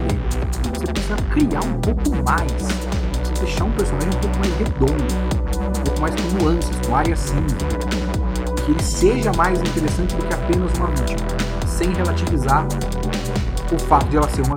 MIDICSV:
0, 0, Header, 1, 5, 480
1, 0, Start_track
1, 0, Key_signature, 1, "minor"
1, 0, Tempo, 434783
1, 105, Time_signature, 4, 2, 24, 8
1, 16037, End_track
2, 0, Start_track
2, 0, Title_t, "Supersaw synth"
2, 0, Program_c, 0, 81
2, 0, Note_on_c, 0, 52, 90
2, 0, Note_on_c, 0, 59, 80
2, 0, Note_on_c, 0, 67, 97
2, 1980, Note_off_c, 0, 67, 0
2, 1981, Note_off_c, 0, 52, 0
2, 1981, Note_off_c, 0, 59, 0
2, 2024, Note_on_c, 0, 54, 89
2, 2024, Note_on_c, 0, 62, 79
2, 2024, Note_on_c, 0, 71, 99
2, 9660, Note_off_c, 0, 54, 0
2, 9660, Note_off_c, 0, 62, 0
2, 9704, Note_on_c, 0, 55, 91
2, 9704, Note_on_c, 0, 64, 80
2, 13506, Note_off_c, 0, 64, 0
2, 13544, Note_on_c, 0, 66, 79
2, 16037, Note_off_c, 0, 55, 0
2, 16037, Note_off_c, 0, 66, 0
2, 16037, Note_off_c, 0, 71, 0
2, 16037, End_track
3, 0, Start_track
3, 0, Title_t, "Detuned saw bass"
3, 0, Program_c, 1, 39
3, 0, Note_on_c, 1, 35, 99
3, 687, Note_off_c, 1, 35, 0
3, 1065, Note_on_c, 1, 31, 99
3, 1526, Note_off_c, 1, 31, 0
3, 2626, Note_on_c, 1, 35, 100
3, 2847, Note_off_c, 1, 35, 0
3, 3346, Note_on_c, 1, 35, 105
3, 3807, Note_off_c, 1, 35, 0
3, 3826, Note_on_c, 1, 30, 98
3, 4527, Note_off_c, 1, 30, 0
3, 4546, Note_on_c, 1, 35, 100
3, 5487, Note_off_c, 1, 35, 0
3, 5506, Note_on_c, 1, 35, 97
3, 5846, Note_off_c, 1, 35, 0
3, 6466, Note_on_c, 1, 35, 102
3, 6687, Note_off_c, 1, 35, 0
3, 7186, Note_on_c, 1, 35, 100
3, 7647, Note_off_c, 1, 35, 0
3, 7666, Note_on_c, 1, 30, 94
3, 8367, Note_off_c, 1, 30, 0
3, 8387, Note_on_c, 1, 38, 105
3, 8486, Note_off_c, 1, 38, 0
3, 9464, Note_on_c, 1, 35, 95
3, 9686, Note_off_c, 1, 35, 0
3, 10306, Note_on_c, 1, 28, 104
3, 10527, Note_off_c, 1, 28, 0
3, 11026, Note_on_c, 1, 28, 100
3, 11487, Note_off_c, 1, 28, 0
3, 11507, Note_on_c, 1, 35, 96
3, 12207, Note_off_c, 1, 35, 0
3, 12226, Note_on_c, 1, 28, 105
3, 13167, Note_off_c, 1, 28, 0
3, 13186, Note_on_c, 1, 40, 98
3, 13526, Note_off_c, 1, 40, 0
3, 14146, Note_on_c, 1, 28, 100
3, 14367, Note_off_c, 1, 28, 0
3, 14867, Note_on_c, 1, 28, 99
3, 15327, Note_off_c, 1, 28, 0
3, 15347, Note_on_c, 1, 35, 94
3, 16037, Note_off_c, 1, 35, 0
3, 16037, End_track
4, 0, Start_track
4, 0, Title_t, "Wobble bass"
4, 0, Program_c, 2, 39
4, 706, Note_on_c, 2, 38, 96
4, 1046, Note_off_c, 2, 38, 0
4, 1544, Note_on_c, 2, 28, 98
4, 2006, Note_off_c, 2, 28, 0
4, 2025, Note_on_c, 2, 35, 104
4, 2127, Note_off_c, 2, 35, 0
4, 2146, Note_on_c, 2, 36, 91
4, 2607, Note_off_c, 2, 36, 0
4, 2866, Note_on_c, 2, 35, 99
4, 3327, Note_off_c, 2, 35, 0
4, 5864, Note_on_c, 2, 35, 102
4, 5967, Note_off_c, 2, 35, 0
4, 5986, Note_on_c, 2, 36, 95
4, 6447, Note_off_c, 2, 36, 0
4, 6706, Note_on_c, 2, 35, 101
4, 7167, Note_off_c, 2, 35, 0
4, 8505, Note_on_c, 2, 35, 91
4, 8966, Note_off_c, 2, 35, 0
4, 8985, Note_on_c, 2, 35, 99
4, 9446, Note_off_c, 2, 35, 0
4, 9705, Note_on_c, 2, 28, 103
4, 9807, Note_off_c, 2, 28, 0
4, 9826, Note_on_c, 2, 30, 90
4, 10287, Note_off_c, 2, 30, 0
4, 10546, Note_on_c, 2, 28, 99
4, 11007, Note_off_c, 2, 28, 0
4, 13545, Note_on_c, 2, 28, 100
4, 13647, Note_off_c, 2, 28, 0
4, 13666, Note_on_c, 2, 30, 92
4, 14127, Note_off_c, 2, 30, 0
4, 14387, Note_on_c, 2, 28, 98
4, 14847, Note_off_c, 2, 28, 0
4, 16037, End_track
5, 0, Start_track
5, 0, Title_t, "Drums"
5, 105, Note_on_c, 9, 36, 127
5, 105, Note_on_c, 9, 42, 78
5, 215, Note_off_c, 9, 36, 0
5, 215, Note_off_c, 9, 42, 0
5, 345, Note_on_c, 9, 42, 54
5, 345, Note_on_c, 9, 82, 84
5, 455, Note_off_c, 9, 42, 0
5, 455, Note_off_c, 9, 82, 0
5, 466, Note_on_c, 9, 36, 61
5, 577, Note_off_c, 9, 36, 0
5, 585, Note_on_c, 9, 82, 84
5, 695, Note_off_c, 9, 82, 0
5, 707, Note_on_c, 9, 42, 75
5, 817, Note_off_c, 9, 42, 0
5, 825, Note_on_c, 9, 42, 51
5, 935, Note_off_c, 9, 42, 0
5, 946, Note_on_c, 9, 42, 37
5, 1057, Note_off_c, 9, 42, 0
5, 1064, Note_on_c, 9, 38, 122
5, 1064, Note_on_c, 9, 39, 88
5, 1064, Note_on_c, 9, 42, 74
5, 1175, Note_off_c, 9, 38, 0
5, 1175, Note_off_c, 9, 39, 0
5, 1175, Note_off_c, 9, 42, 0
5, 1304, Note_on_c, 9, 42, 51
5, 1305, Note_on_c, 9, 36, 112
5, 1415, Note_off_c, 9, 36, 0
5, 1415, Note_off_c, 9, 42, 0
5, 1544, Note_on_c, 9, 42, 76
5, 1654, Note_off_c, 9, 42, 0
5, 1666, Note_on_c, 9, 42, 35
5, 1776, Note_off_c, 9, 42, 0
5, 1784, Note_on_c, 9, 46, 93
5, 1784, Note_on_c, 9, 82, 53
5, 1895, Note_off_c, 9, 46, 0
5, 1895, Note_off_c, 9, 82, 0
5, 2025, Note_on_c, 9, 36, 120
5, 2025, Note_on_c, 9, 42, 77
5, 2135, Note_off_c, 9, 36, 0
5, 2135, Note_off_c, 9, 42, 0
5, 2265, Note_on_c, 9, 42, 51
5, 2265, Note_on_c, 9, 82, 87
5, 2375, Note_off_c, 9, 42, 0
5, 2375, Note_off_c, 9, 82, 0
5, 2505, Note_on_c, 9, 82, 85
5, 2615, Note_off_c, 9, 82, 0
5, 2626, Note_on_c, 9, 42, 74
5, 2737, Note_off_c, 9, 42, 0
5, 2744, Note_on_c, 9, 42, 49
5, 2855, Note_off_c, 9, 42, 0
5, 2866, Note_on_c, 9, 42, 37
5, 2977, Note_off_c, 9, 42, 0
5, 2985, Note_on_c, 9, 38, 111
5, 2985, Note_on_c, 9, 39, 86
5, 2985, Note_on_c, 9, 42, 74
5, 3095, Note_off_c, 9, 38, 0
5, 3095, Note_off_c, 9, 39, 0
5, 3095, Note_off_c, 9, 42, 0
5, 3106, Note_on_c, 9, 82, 81
5, 3217, Note_off_c, 9, 82, 0
5, 3225, Note_on_c, 9, 36, 107
5, 3225, Note_on_c, 9, 38, 64
5, 3225, Note_on_c, 9, 42, 53
5, 3335, Note_off_c, 9, 36, 0
5, 3335, Note_off_c, 9, 38, 0
5, 3335, Note_off_c, 9, 42, 0
5, 3465, Note_on_c, 9, 42, 76
5, 3575, Note_off_c, 9, 42, 0
5, 3587, Note_on_c, 9, 42, 35
5, 3697, Note_off_c, 9, 42, 0
5, 3705, Note_on_c, 9, 46, 98
5, 3705, Note_on_c, 9, 82, 59
5, 3815, Note_off_c, 9, 46, 0
5, 3815, Note_off_c, 9, 82, 0
5, 3944, Note_on_c, 9, 36, 117
5, 3945, Note_on_c, 9, 42, 79
5, 4055, Note_off_c, 9, 36, 0
5, 4055, Note_off_c, 9, 42, 0
5, 4184, Note_on_c, 9, 42, 55
5, 4184, Note_on_c, 9, 82, 87
5, 4295, Note_off_c, 9, 42, 0
5, 4295, Note_off_c, 9, 82, 0
5, 4425, Note_on_c, 9, 82, 88
5, 4535, Note_off_c, 9, 82, 0
5, 4546, Note_on_c, 9, 42, 79
5, 4657, Note_off_c, 9, 42, 0
5, 4665, Note_on_c, 9, 42, 52
5, 4775, Note_off_c, 9, 42, 0
5, 4786, Note_on_c, 9, 42, 40
5, 4897, Note_off_c, 9, 42, 0
5, 4905, Note_on_c, 9, 38, 112
5, 4905, Note_on_c, 9, 39, 80
5, 4905, Note_on_c, 9, 42, 78
5, 5015, Note_off_c, 9, 38, 0
5, 5015, Note_off_c, 9, 39, 0
5, 5015, Note_off_c, 9, 42, 0
5, 5144, Note_on_c, 9, 36, 104
5, 5145, Note_on_c, 9, 42, 55
5, 5255, Note_off_c, 9, 36, 0
5, 5255, Note_off_c, 9, 42, 0
5, 5384, Note_on_c, 9, 42, 78
5, 5495, Note_off_c, 9, 42, 0
5, 5507, Note_on_c, 9, 42, 37
5, 5617, Note_off_c, 9, 42, 0
5, 5625, Note_on_c, 9, 46, 96
5, 5625, Note_on_c, 9, 82, 58
5, 5735, Note_off_c, 9, 46, 0
5, 5735, Note_off_c, 9, 82, 0
5, 5864, Note_on_c, 9, 36, 118
5, 5864, Note_on_c, 9, 42, 83
5, 5975, Note_off_c, 9, 36, 0
5, 5975, Note_off_c, 9, 42, 0
5, 6105, Note_on_c, 9, 42, 59
5, 6105, Note_on_c, 9, 82, 83
5, 6215, Note_off_c, 9, 42, 0
5, 6215, Note_off_c, 9, 82, 0
5, 6345, Note_on_c, 9, 82, 83
5, 6455, Note_off_c, 9, 82, 0
5, 6466, Note_on_c, 9, 42, 80
5, 6576, Note_off_c, 9, 42, 0
5, 6584, Note_on_c, 9, 42, 53
5, 6695, Note_off_c, 9, 42, 0
5, 6706, Note_on_c, 9, 42, 41
5, 6817, Note_off_c, 9, 42, 0
5, 6824, Note_on_c, 9, 38, 113
5, 6824, Note_on_c, 9, 39, 83
5, 6824, Note_on_c, 9, 42, 82
5, 6935, Note_off_c, 9, 38, 0
5, 6935, Note_off_c, 9, 39, 0
5, 6935, Note_off_c, 9, 42, 0
5, 6946, Note_on_c, 9, 82, 82
5, 7057, Note_off_c, 9, 82, 0
5, 7064, Note_on_c, 9, 38, 62
5, 7064, Note_on_c, 9, 42, 58
5, 7065, Note_on_c, 9, 36, 101
5, 7175, Note_off_c, 9, 36, 0
5, 7175, Note_off_c, 9, 38, 0
5, 7175, Note_off_c, 9, 42, 0
5, 7305, Note_on_c, 9, 42, 82
5, 7415, Note_off_c, 9, 42, 0
5, 7426, Note_on_c, 9, 42, 38
5, 7537, Note_off_c, 9, 42, 0
5, 7545, Note_on_c, 9, 46, 99
5, 7545, Note_on_c, 9, 82, 55
5, 7655, Note_off_c, 9, 46, 0
5, 7655, Note_off_c, 9, 82, 0
5, 7785, Note_on_c, 9, 36, 116
5, 7785, Note_on_c, 9, 42, 86
5, 7895, Note_off_c, 9, 36, 0
5, 7895, Note_off_c, 9, 42, 0
5, 8025, Note_on_c, 9, 42, 59
5, 8025, Note_on_c, 9, 82, 81
5, 8135, Note_off_c, 9, 42, 0
5, 8135, Note_off_c, 9, 82, 0
5, 8147, Note_on_c, 9, 36, 60
5, 8257, Note_off_c, 9, 36, 0
5, 8265, Note_on_c, 9, 82, 82
5, 8375, Note_off_c, 9, 82, 0
5, 8386, Note_on_c, 9, 42, 82
5, 8497, Note_off_c, 9, 42, 0
5, 8505, Note_on_c, 9, 42, 58
5, 8615, Note_off_c, 9, 42, 0
5, 8626, Note_on_c, 9, 42, 42
5, 8737, Note_off_c, 9, 42, 0
5, 8744, Note_on_c, 9, 38, 116
5, 8744, Note_on_c, 9, 39, 85
5, 8744, Note_on_c, 9, 42, 85
5, 8855, Note_off_c, 9, 38, 0
5, 8855, Note_off_c, 9, 39, 0
5, 8855, Note_off_c, 9, 42, 0
5, 8985, Note_on_c, 9, 36, 100
5, 8985, Note_on_c, 9, 42, 58
5, 9095, Note_off_c, 9, 36, 0
5, 9095, Note_off_c, 9, 42, 0
5, 9224, Note_on_c, 9, 42, 83
5, 9335, Note_off_c, 9, 42, 0
5, 9346, Note_on_c, 9, 42, 40
5, 9457, Note_off_c, 9, 42, 0
5, 9465, Note_on_c, 9, 46, 98
5, 9465, Note_on_c, 9, 82, 55
5, 9575, Note_off_c, 9, 46, 0
5, 9575, Note_off_c, 9, 82, 0
5, 9705, Note_on_c, 9, 36, 126
5, 9705, Note_on_c, 9, 42, 85
5, 9705, Note_on_c, 9, 49, 79
5, 9815, Note_off_c, 9, 36, 0
5, 9815, Note_off_c, 9, 42, 0
5, 9815, Note_off_c, 9, 49, 0
5, 9945, Note_on_c, 9, 42, 60
5, 9945, Note_on_c, 9, 82, 78
5, 10055, Note_off_c, 9, 42, 0
5, 10055, Note_off_c, 9, 82, 0
5, 10185, Note_on_c, 9, 82, 76
5, 10295, Note_off_c, 9, 82, 0
5, 10306, Note_on_c, 9, 42, 82
5, 10417, Note_off_c, 9, 42, 0
5, 10425, Note_on_c, 9, 42, 55
5, 10535, Note_off_c, 9, 42, 0
5, 10547, Note_on_c, 9, 42, 42
5, 10657, Note_off_c, 9, 42, 0
5, 10665, Note_on_c, 9, 38, 117
5, 10665, Note_on_c, 9, 39, 93
5, 10665, Note_on_c, 9, 42, 80
5, 10775, Note_off_c, 9, 38, 0
5, 10775, Note_off_c, 9, 39, 0
5, 10775, Note_off_c, 9, 42, 0
5, 10786, Note_on_c, 9, 82, 73
5, 10897, Note_off_c, 9, 82, 0
5, 10905, Note_on_c, 9, 36, 109
5, 10905, Note_on_c, 9, 38, 65
5, 10905, Note_on_c, 9, 42, 56
5, 11015, Note_off_c, 9, 36, 0
5, 11015, Note_off_c, 9, 38, 0
5, 11015, Note_off_c, 9, 42, 0
5, 11145, Note_on_c, 9, 42, 87
5, 11255, Note_off_c, 9, 42, 0
5, 11267, Note_on_c, 9, 42, 40
5, 11377, Note_off_c, 9, 42, 0
5, 11385, Note_on_c, 9, 46, 98
5, 11385, Note_on_c, 9, 82, 51
5, 11495, Note_off_c, 9, 46, 0
5, 11495, Note_off_c, 9, 82, 0
5, 11625, Note_on_c, 9, 36, 126
5, 11625, Note_on_c, 9, 42, 83
5, 11735, Note_off_c, 9, 36, 0
5, 11735, Note_off_c, 9, 42, 0
5, 11865, Note_on_c, 9, 42, 57
5, 11865, Note_on_c, 9, 82, 78
5, 11975, Note_off_c, 9, 42, 0
5, 11975, Note_off_c, 9, 82, 0
5, 12104, Note_on_c, 9, 82, 77
5, 12215, Note_off_c, 9, 82, 0
5, 12226, Note_on_c, 9, 42, 83
5, 12336, Note_off_c, 9, 42, 0
5, 12344, Note_on_c, 9, 42, 51
5, 12455, Note_off_c, 9, 42, 0
5, 12466, Note_on_c, 9, 42, 40
5, 12577, Note_off_c, 9, 42, 0
5, 12585, Note_on_c, 9, 38, 119
5, 12585, Note_on_c, 9, 39, 94
5, 12585, Note_on_c, 9, 42, 81
5, 12695, Note_off_c, 9, 38, 0
5, 12695, Note_off_c, 9, 39, 0
5, 12695, Note_off_c, 9, 42, 0
5, 12824, Note_on_c, 9, 42, 57
5, 12825, Note_on_c, 9, 36, 110
5, 12935, Note_off_c, 9, 36, 0
5, 12935, Note_off_c, 9, 42, 0
5, 13065, Note_on_c, 9, 42, 83
5, 13175, Note_off_c, 9, 42, 0
5, 13186, Note_on_c, 9, 42, 38
5, 13297, Note_off_c, 9, 42, 0
5, 13305, Note_on_c, 9, 46, 89
5, 13305, Note_on_c, 9, 82, 52
5, 13415, Note_off_c, 9, 46, 0
5, 13415, Note_off_c, 9, 82, 0
5, 13544, Note_on_c, 9, 42, 78
5, 13545, Note_on_c, 9, 36, 124
5, 13655, Note_off_c, 9, 36, 0
5, 13655, Note_off_c, 9, 42, 0
5, 13785, Note_on_c, 9, 42, 53
5, 13785, Note_on_c, 9, 82, 79
5, 13895, Note_off_c, 9, 42, 0
5, 13895, Note_off_c, 9, 82, 0
5, 14024, Note_on_c, 9, 82, 81
5, 14135, Note_off_c, 9, 82, 0
5, 14146, Note_on_c, 9, 42, 74
5, 14257, Note_off_c, 9, 42, 0
5, 14265, Note_on_c, 9, 42, 51
5, 14375, Note_off_c, 9, 42, 0
5, 14386, Note_on_c, 9, 42, 39
5, 14497, Note_off_c, 9, 42, 0
5, 14504, Note_on_c, 9, 38, 123
5, 14504, Note_on_c, 9, 39, 91
5, 14504, Note_on_c, 9, 42, 77
5, 14615, Note_off_c, 9, 38, 0
5, 14615, Note_off_c, 9, 39, 0
5, 14615, Note_off_c, 9, 42, 0
5, 14626, Note_on_c, 9, 82, 77
5, 14737, Note_off_c, 9, 82, 0
5, 14744, Note_on_c, 9, 38, 68
5, 14744, Note_on_c, 9, 42, 53
5, 14745, Note_on_c, 9, 36, 115
5, 14855, Note_off_c, 9, 36, 0
5, 14855, Note_off_c, 9, 38, 0
5, 14855, Note_off_c, 9, 42, 0
5, 14984, Note_on_c, 9, 42, 77
5, 15095, Note_off_c, 9, 42, 0
5, 15106, Note_on_c, 9, 42, 37
5, 15217, Note_off_c, 9, 42, 0
5, 15224, Note_on_c, 9, 46, 90
5, 15224, Note_on_c, 9, 82, 52
5, 15335, Note_off_c, 9, 46, 0
5, 15335, Note_off_c, 9, 82, 0
5, 15464, Note_on_c, 9, 42, 80
5, 15465, Note_on_c, 9, 36, 127
5, 15575, Note_off_c, 9, 36, 0
5, 15575, Note_off_c, 9, 42, 0
5, 15704, Note_on_c, 9, 42, 51
5, 15704, Note_on_c, 9, 82, 86
5, 15815, Note_off_c, 9, 42, 0
5, 15815, Note_off_c, 9, 82, 0
5, 15827, Note_on_c, 9, 36, 64
5, 15937, Note_off_c, 9, 36, 0
5, 15944, Note_on_c, 9, 82, 87
5, 16037, Note_off_c, 9, 82, 0
5, 16037, End_track
0, 0, End_of_file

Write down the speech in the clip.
dele. Você precisa criar um pouco mais. Precisa deixar um personagem um pouco mais redondo. Um pouco mais com nuances, com área cinza. Que ele seja mais interessante do que apenas uma vítima. Sem relativizar o fato de ela ser uma